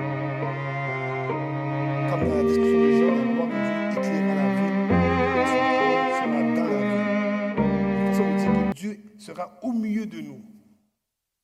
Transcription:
0.00 0.27 G2 soft
0.00 0.89 C#3 medium
0.00 0.45 D#4 medium
0.43 1.33 F4 medium
0.43 1.09 A#4 soft
0.88 1.33 C3 medium
1.29 2.24 C#3 medium
1.29 2.24 D#4 medium
1.29 1.99 A#4 soft
2.21 2.92 E2 medium
2.21 3.52 A#3 medium
2.21 3.11 G4 medium
3.09 3.52 C4 medium
3.09 3.75 C5 medium
3.50 3.98 G#3 medium
3.50 3.95 E4 medium
3.95 4.94 G3 medium
3.95 4.89 C4 medium
3.95 4.69 C5 soft
4.90 5.62 F2 medium
4.90 6.26 C4 medium
4.90 5.38 G#4 medium
5.36 5.81 D#4 medium
5.80 6.26 F4 medium
5.80 6.47 G#4 soft
6.24 6.69 A#3 medium
6.24 6.69 D#4 medium
6.67 7.57 G#3 medium
6.67 7.54 C4 medium
6.67 7.36 G#4 medium
7.55 8.28 C#2 medium
7.55 8.72 G3 medium
7.55 8.46 A#3 medium
7.55 8.24 A#4 medium
8.44 8.72 D2 medium
8.44 8.72 B3 soft
8.44 8.72 B4 soft

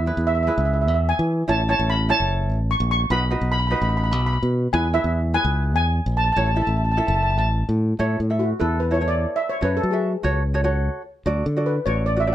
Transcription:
0.00 0.26 E5 medium
0.06 0.31 E4 medium
0.06 0.31 G#4 medium
0.06 0.31 B4 medium
0.17 0.49 E2 loud
0.27 0.34 E5 medium
0.35 0.41 E5 medium
0.43 0.48 E5 medium
0.47 0.96 E4 medium
0.47 0.96 G#4 medium
0.47 0.96 B4 medium
0.47 0.56 E5 medium
0.58 0.88 C#2 medium
0.58 0.64 E5 medium
0.65 0.72 E5 medium
0.73 0.79 E5 medium
0.81 0.86 E5 medium
0.88 1.12 E2 medium
0.88 0.93 E5 medium
0.94 1.01 E5 medium
1.09 1.46 G#5 medium
1.19 1.42 E3 medium
1.48 1.73 A1 loud
1.48 1.60 E4 medium
1.48 1.60 A4 medium
1.48 1.61 C#5 medium
1.48 1.69 A5 medium
1.68 1.93 E4 medium
1.68 1.93 A4 medium
1.68 1.93 C#5 medium
1.68 1.88 A5 medium
1.79 2.11 A1 loud
1.90 2.08 B5 loud
2.09 2.58 E4 medium
2.09 2.58 A4 medium
2.09 2.58 C#5 medium
2.09 2.67 A5 loud
2.20 2.50 F#1 medium
2.50 2.74 A1 medium
2.71 2.90 C#6 medium
2.80 3.04 A#1 loud
2.91 3.00 C#6 loud
3.10 3.34 B1 loud
3.10 3.23 D#4 medium
3.10 3.23 F#4 medium
3.10 3.23 B4 medium
3.10 3.50 B5 medium
3.30 3.55 D#4 medium
3.30 3.55 F#4 medium
3.30 3.56 B4 medium
3.41 3.73 B1 medium
3.52 3.59 B5 loud
3.60 3.66 B5 medium
3.67 4.20 D#4 medium
3.67 3.73 B5 medium
3.71 4.20 F#4 medium
3.71 4.21 B4 medium
3.71 3.81 B5 medium
3.82 4.12 A1 medium
3.82 3.88 B5 medium
3.89 3.96 B5 medium
3.97 4.03 B5 medium
4.04 4.10 B5 medium
4.12 4.36 B1 medium
4.12 4.18 B5 medium
4.20 4.25 B5 medium
4.26 4.32 B5 medium
4.33 4.41 B5 medium
4.43 4.67 B2 medium
4.73 4.98 E2 loud
4.73 4.86 E4 medium
4.73 4.86 G#4 medium
4.73 4.86 B4 medium
4.73 4.82 G#5 loud
4.93 5.18 E4 medium
4.93 5.18 G#4 medium
4.93 5.18 B4 medium
4.93 5.36 E5 medium
5.04 5.36 E2 medium
5.34 5.83 E4 medium
5.34 5.83 G#4 medium
5.34 5.83 B4 medium
5.34 5.75 G#5 loud
5.44 5.75 C#2 medium
5.75 5.99 E2 medium
5.75 6.17 G#5 medium
6.06 6.30 A#1 medium
6.17 6.23 A5 medium
6.24 6.31 A5 medium
6.32 6.48 E4 medium
6.32 6.39 A5 medium
6.36 6.60 A1 loud
6.36 6.49 A4 medium
6.36 6.49 C#5 medium
6.36 6.46 A5 medium
6.47 6.53 A5 medium
6.55 6.81 E4 medium
6.55 6.81 A4 medium
6.55 6.81 E5 medium
6.55 6.60 A5 medium
6.62 6.68 A5 medium
6.67 6.99 A1 medium
6.67 6.76 A5 soft
6.77 6.84 A5 soft
6.85 6.90 A5 soft
6.92 6.98 A5 medium
6.97 7.46 E4 medium
6.97 7.46 A4 medium
6.97 7.47 E5 medium
6.97 7.06 A5 medium
7.07 7.38 F#1 loud
7.07 7.13 A5 medium
7.15 7.21 A5 medium
7.23 7.29 A5 medium
7.31 7.37 A5 medium
7.38 7.62 A1 medium
7.38 7.44 A5 medium
7.69 7.93 A2 medium
7.99 8.15 A2 medium
7.99 8.17 E4 medium
7.99 8.18 A4 medium
7.99 8.18 C#5 medium
8.20 8.52 A2 medium
8.30 8.48 E4 medium
8.30 8.48 A4 medium
8.30 8.48 E5 medium
8.39 8.58 F#4 medium
8.59 9.25 E2 medium
8.59 8.78 E4 medium
8.59 8.69 A4 medium
8.59 8.78 A4 medium
8.59 8.79 B4 medium
8.80 8.94 B4 medium
8.91 8.97 E4 medium
8.91 8.97 A4 medium
8.91 8.97 C#5 medium
8.91 9.08 C#5 medium
9.01 9.38 E4 medium
9.01 9.38 A4 medium
9.01 9.38 C#5 medium
9.08 9.33 D5 medium
9.36 9.49 E5 medium
9.49 9.63 C#5 medium
9.61 9.78 F#2 medium
9.61 9.80 F#4 medium
9.61 9.80 A4 medium
9.61 9.70 B4 medium
9.61 9.81 C#5 medium
9.77 9.90 A4 medium
9.83 10.15 F#3 medium
9.91 10.11 F#4 medium
9.91 10.09 G#4 medium
9.91 10.11 A4 soft
9.91 10.12 E5 medium
10.23 10.88 C#2 medium
10.23 10.42 F#4 medium
10.23 10.42 A4 medium
10.23 10.42 C#5 loud
10.54 10.60 F#4 medium
10.54 10.60 A4 medium
10.54 10.60 C#5 medium
10.64 11.01 F#4 medium
10.64 11.01 A4 medium
10.64 11.01 C#5 medium
11.26 11.42 D2 medium
11.26 11.44 F#4 medium
11.26 11.44 A4 medium
11.26 11.44 D5 loud
11.46 11.78 D3 medium
11.56 11.75 F#4 medium
11.56 11.75 A4 medium
11.56 11.75 D5 medium
11.66 11.87 B4 medium
11.86 12.34 A1 medium
11.86 12.05 F#4 medium
11.86 12.05 A4 medium
11.86 12.05 C#5 medium
11.86 12.05 D5 medium
12.06 12.19 D5 medium
12.16 12.23 F#4 medium
12.16 12.23 A4 medium
12.16 12.23 D5 medium
12.16 12.33 E5 medium
12.27 12.34 F#4 medium
12.27 12.34 A4 medium
12.27 12.34 D5 medium

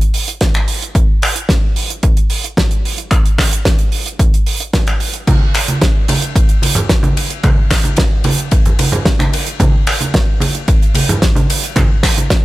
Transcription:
0.01 closed hi-hat medium
0.14 open hi-hat loud
0.28 closed hi-hat medium
0.41 kick loud
0.41 snare loud
0.41 closed hi-hat medium
0.54 finger snap medium
0.54 closed hi-hat medium
0.68 open hi-hat loud
0.82 closed hi-hat medium
0.95 kick loud
0.95 closed hi-hat medium
1.22 finger snap medium
1.22 open hi-hat loud
1.36 closed hi-hat medium
1.49 kick loud
1.49 snare loud
1.49 closed hi-hat medium
1.76 open hi-hat loud
1.90 closed hi-hat medium
2.03 kick loud
2.03 closed hi-hat medium
2.17 closed hi-hat medium
2.30 open hi-hat loud
2.44 closed hi-hat medium
2.57 kick loud
2.57 snare loud
2.57 closed hi-hat medium
2.71 closed hi-hat medium
2.85 open hi-hat loud
2.98 closed hi-hat medium
3.11 finger snap medium
3.11 kick loud
3.11 closed hi-hat medium
3.26 closed hi-hat medium
3.38 finger snap medium
3.38 kick medium
3.38 snare medium
3.38 open hi-hat loud
3.53 closed hi-hat medium
3.65 kick loud
3.65 snare loud
3.65 closed hi-hat medium
3.79 closed hi-hat medium
3.92 open hi-hat medium
4.06 closed hi-hat medium
4.19 kick loud
4.19 closed hi-hat medium
4.34 closed hi-hat medium
4.46 open hi-hat medium
4.60 closed hi-hat medium
4.73 kick loud
4.73 snare loud
4.73 closed hi-hat medium
4.87 finger snap medium
4.87 closed hi-hat medium
5.00 open hi-hat medium
5.14 closed hi-hat medium
5.27 kick loud
5.27 closed hi-hat medium
5.27 crash medium
5.27 ride medium
5.27 high conga loud
5.54 finger snap medium
5.54 open hi-hat loud
5.54 ride medium
5.68 closed hi-hat medium
5.68 high conga medium
5.81 kick loud
5.81 snare loud
5.81 closed hi-hat medium
5.81 ride medium
6.08 open hi-hat loud
6.08 ride loud
6.08 high conga medium
6.22 closed hi-hat medium
6.36 kick loud
6.36 closed hi-hat medium
6.36 ride medium
6.49 closed hi-hat medium
6.62 open hi-hat loud
6.62 ride medium
6.62 high conga medium
6.75 closed hi-hat medium
6.75 low conga medium
6.89 kick loud
6.89 snare loud
6.89 closed hi-hat loud
6.89 ride medium
7.03 closed hi-hat soft
7.03 high conga loud
7.17 open hi-hat medium
7.17 ride medium
7.30 closed hi-hat medium
7.43 finger snap medium
7.43 kick loud
7.43 closed hi-hat medium
7.43 ride medium
7.43 high conga loud
7.43 low conga medium
7.70 finger snap medium
7.70 kick medium
7.70 snare medium
7.70 open hi-hat loud
7.70 ride medium
7.84 closed hi-hat medium
7.84 high conga medium
7.96 kick loud
7.96 snare loud
7.96 closed hi-hat loud
7.96 ride medium
8.24 open hi-hat loud
8.24 ride medium
8.24 high conga loud
8.38 closed hi-hat medium
8.51 kick loud
8.51 closed hi-hat medium
8.51 ride medium
8.66 closed hi-hat medium
8.66 low conga medium
8.79 open hi-hat loud
8.79 ride medium
8.79 high conga medium
8.92 closed hi-hat medium
8.92 low conga medium
9.05 kick loud
9.05 snare loud
9.05 closed hi-hat medium
9.05 ride medium
9.19 finger snap medium
9.19 closed hi-hat medium
9.19 high conga medium
9.33 open hi-hat loud
9.33 ride medium
9.47 closed hi-hat medium
9.60 kick loud
9.60 closed hi-hat medium
9.60 ride medium
9.60 high conga loud
9.87 finger snap medium
9.87 open hi-hat loud
9.87 ride medium
10.01 closed hi-hat medium
10.01 high conga medium
10.14 kick loud
10.14 snare loud
10.14 closed hi-hat medium
10.14 ride medium
10.40 open hi-hat loud
10.40 ride medium
10.40 high conga loud
10.55 closed hi-hat medium
10.68 kick loud
10.68 closed hi-hat medium
10.68 ride medium
10.82 closed hi-hat soft
10.94 open hi-hat loud
10.94 ride medium
10.94 high conga medium
11.09 closed hi-hat medium
11.09 low conga loud
11.22 kick loud
11.22 snare loud
11.22 closed hi-hat medium
11.22 ride medium
11.35 closed hi-hat medium
11.35 high conga medium
11.50 open hi-hat loud
11.50 ride medium
11.63 closed hi-hat medium
11.76 finger snap medium
11.76 kick loud
11.76 closed hi-hat medium
11.76 ride medium
11.76 high conga medium
11.76 low conga medium
12.03 finger snap medium
12.03 kick medium
12.03 snare medium
12.03 open hi-hat loud
12.03 ride medium
12.17 closed hi-hat medium
12.17 high conga medium
12.30 kick loud
12.30 snare loud
12.30 closed hi-hat medium
12.30 ride medium

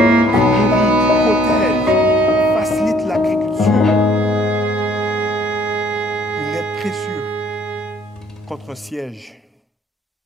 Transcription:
0.00 0.35 G#2 soft
0.00 0.31 A#3 medium
0.00 0.34 E4 soft
0.00 0.34 G#4 soft
0.00 0.34 C#5 soft
0.32 1.83 B1 medium
0.32 1.88 B3 medium
0.71 1.05 D#4 soft
0.71 1.06 D#5 soft
1.09 1.44 D#4 soft
1.09 1.44 D#5 soft
1.49 1.84 D#4 soft
1.49 1.84 D#5 soft
1.86 2.53 F#2 soft
1.86 2.70 D#4 medium
2.28 2.66 D#4 soft
2.28 2.66 D#5 soft
2.71 3.11 D#4 soft
2.71 3.11 D#5 soft
3.15 3.55 D#4 soft
3.15 3.55 D#5 soft
3.59 8.10 G#2 soft
3.59 7.79 G#4 soft
3.66 8.17 G#3 soft
3.74 8.24 B3 soft
3.80 8.31 D#4 soft
3.88 8.38 D#5 soft

